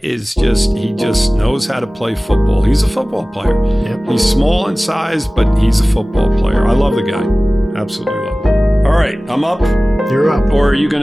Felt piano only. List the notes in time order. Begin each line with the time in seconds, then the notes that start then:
0.36 F3 G#3 A#3 D#4
0.40 G4
0.98 F3 G#3 A#3 D#4 F4
2.28 F3 G#3 A#3 D#4 G4
3.43 F3 G#3 A#3 D#4
3.48 A#4
4.06 F3 G#3 A#3 D#4 A4
4.17 A#4
5.36 F3 G#3 A#3 D#4 E4
5.46 F4
6.13 F3 G#3 A#3 D#4 G4
6.52 F3 G#3 A#3 D#4
6.56 G4
7.13 F3 G#3 A#3 D#4 F#4
7.24 G4
8.43 F3 G#3 A#3 D#4 G4
9.59 F3 G#3 A#3 D#4
9.63 G#4
10.21 F3 G3 A#3 D#4
10.25 G#3 G4